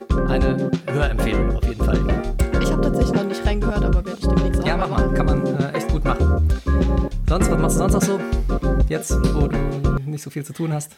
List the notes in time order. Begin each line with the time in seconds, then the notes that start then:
0.10 D#1 C#3 F3 G3 A#3, kick, closed hi-hat
0.18 C4
0.28 closed hi-hat
0.41 kick, closed hi-hat
0.58 snare, closed hi-hat
0.73 snare
0.88 A#3 F4 G4 C#5, closed hi-hat
1.02 F1, kick, closed hi-hat
1.18 C#3 F3 G3 A#3 F4 G4 C#5, snare, closed hi-hat
1.31 G1 C#3 F3 G3 A#3 F4 G4 C#5, closed hi-hat
1.50 closed hi-hat
1.62 G3 A#3, kick, open hi-hat
1.79 A#1 C#3 F3 G3 A#3, snare, closed hi-hat
1.93 G1, snare
2.09 A#3 F4 G4 D#5, kick, snare, closed hi-hat
2.24 D1, closed hi-hat
2.39 A#3 F4 G4 C#5, kick, snare, closed hi-hat
2.52 D#1 C#3 F3 G3 A#3 F4 G4 C#5, kick, closed hi-hat
2.71 closed hi-hat
2.84 closed hi-hat
3.01 kick, closed hi-hat
3.14 A#3 F4 G4 C#5, snare
3.30 A#3 F4 G4 C#5, closed hi-hat
3.45 F1, kick, closed hi-hat
3.61 C#3 F3 G3 A#3, snare, closed hi-hat
3.75 G1 C#3 F3 G3 A#3, closed hi-hat
3.93 kick, closed hi-hat
4.05 G3 A#3, snare, open hi-hat
4.22 A#1 C#3 F3 G3 C#4, closed hi-hat
4.37 G1, snare
4.54 kick, closed hi-hat
4.66 D1 A#3 F4 G4 C#5, closed hi-hat
4.85 snare, closed hi-hat
4.96 D#1 C#3 F3 G3 C4, kick, closed hi-hat
5.15 closed hi-hat
5.28 kick, closed hi-hat
5.46 snare, closed hi-hat
5.60 snare
5.75 A#3 F4 G4 C#5, closed hi-hat
5.89 D#1, kick, closed hi-hat
6.05 C#3 F3 G3 A#3 F4 G4 C#5, snare, closed hi-hat
6.19 D#2 C#3 F3 G3 A#3, closed hi-hat
6.37 D#2, closed hi-hat
6.49 G3 C4, kick, open hi-hat
6.66 C#2 C#3 F3 G3 C#4, snare, closed hi-hat
6.81 A#1, snare
6.97 kick, snare, closed hi-hat
7.11 C#1, closed hi-hat
7.28 D1, kick, snare, closed hi-hat
7.40 D#1 C#3 F3 G3 A#3 F4 G4 C#5, kick, closed hi-hat
7.58 closed hi-hat
7.71 closed hi-hat
7.88 kick, closed hi-hat
8.02 A#3 F4 G4 C#5, snare, tambourine
8.18 A#3 F4 G4 C#5, closed hi-hat
8.32 F1, kick, closed hi-hat
8.49 C#3 F3 G3 A#3, snare, closed hi-hat
8.62 G1 C#3 F3 G3 C4, closed hi-hat
8.80 kick, closed hi-hat
8.93 G3 A#3, snare, open hi-hat
9.10 A#1 C#3 F3 G3 A#3, closed hi-hat
9.23 G1, snare, tambourine
9.41 kick, closed hi-hat
9.53 D1 A#3 F4 G4 C#5, closed hi-hat
9.71 snare, closed hi-hat
9.84 D#1 C#3 F3 G3 A#3, kick, closed hi-hat